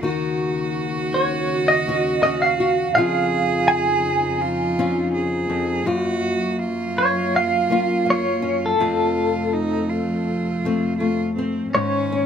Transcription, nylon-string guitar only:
0.03 D#3 F#4
1.88 C#4 F#4
2.25 C#4
2.60 F#4
2.95 F2 F3 C4 C#4 F4
4.79 C4 C#4 F4
5.50 F2
5.86 F#2 F4
7.70 A#3 C#4 F4
8.06 A#3
8.42 C#4
8.80 F2 C4
10.65 A3 C4
11.00 A3
11.38 C4
11.74 G#2
12.12 C#4

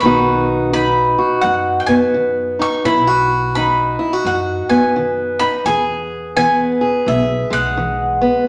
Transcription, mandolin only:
0.00 B5
0.74 B5
1.41 F#5
1.80 G5
1.86 G#5
2.62 C#6
2.85 B5
3.55 B5
4.27 F#5
4.69 G#5
5.39 B5
5.66 G#5
6.37 G#5
7.08 E5
7.53 F#5

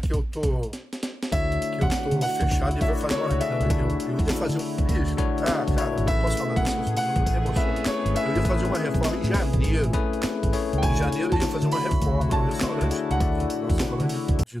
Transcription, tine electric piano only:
1.32 A3 D4 E4 F#4 C#5
2.81 A3 D4 E4 F#4 C#5
2.88 D5
3.40 A3 D4 E4 F#4 G#4
3.69 A3 D4 E4 F#4 A4
5.17 A3 D4 E4 F#4 C#5
5.77 A3 D4 E4 F#4 C#5
6.07 A3 C#4 E4 G#4 B4
7.56 A3 C4 E4 G#4 B4
7.62 C#4
8.14 A3 C#4 E4 G#4 B4
8.44 A3 C4 E4 G#4 B4
8.51 C#4
9.93 A3 C#4 E4 G#4 B4
10.52 A3 C#4 E4 G#4 C#5
10.82 A3 D4 E4 F#4 C#5
12.31 A3 D4 E4 F#4 C#5
12.90 A3 D4 E4 F#4 G#4
13.20 A3 D4 E4 F#4 D5

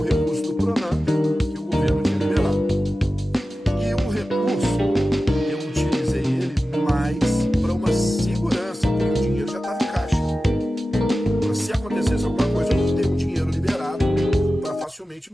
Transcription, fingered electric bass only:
0.11 D#2
0.59 G2
0.91 D#2
1.08 D#3
1.73 D#2
2.05 G2
2.37 G1
2.69 G1
3.01 G1
3.66 G#1
3.98 G1
4.63 A#1
4.95 G1
5.28 C2
5.76 D2
6.08 C2
6.24 C3
6.89 C2
7.21 B1
7.53 F1
7.86 A#1
8.19 A#1
8.83 A#1
9.15 C2
10.12 D#2
10.45 G#1
10.93 B1
11.26 G#1
11.42 G#2
12.07 G#1
12.39 A#1
12.71 F1
13.04 F1
13.36 F1
14.01 G1
14.33 F1

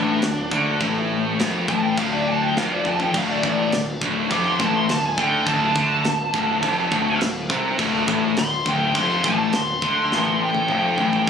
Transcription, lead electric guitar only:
Already playing: D4
1.69 A5
1.82 G5
1.98 F5
2.13 D5
2.27 A5
2.42 G5
2.57 F5
2.72 D5
2.87 A5
3.02 G5
3.17 F5
3.31 D5
3.45 D5
4.32 D6
4.46 C6
4.61 A5
4.76 C6
4.90 A5
5.05 G#5
5.19 G5
5.47 A5
8.39 C6
8.68 G5
8.95 C6
9.26 A5
9.55 C6
10.43 G5

